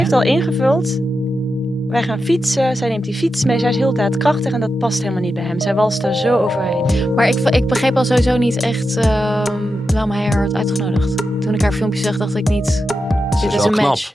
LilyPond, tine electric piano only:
\new Staff \with { instrumentName = "Tine electric piano" } { \time 4/4 \key c \minor \tempo 4 = 70 << { r1 | r2 r8 ees''8 <c'' g''>16 d''16 <ees'' bes''>16 c''16~ | c''16 r2. r8. | r2 r8 ees''8 <f'' g''>16 g''16 bes''16 ees''16 | } \\ { <c g ees' bes'>1 | <c g ees' bes'>2.~ <c g ees' bes'>8 r8 | <c g ees' a' bes'>1 | <c g ees' bes'>1 | } >> }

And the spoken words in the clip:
heeft al ingevuld, wij gaan fietsen. Zij neemt die fiets mee, zij is heel daadkrachtig en dat past helemaal niet bij hem. Zij walst er zo overheen. Maar ik, ik begreep al sowieso niet echt ehm, waarom hij haar had uitgenodigd. Toen ik haar filmpje zag, dacht ik niet... Ze dit is is wel een knap, match.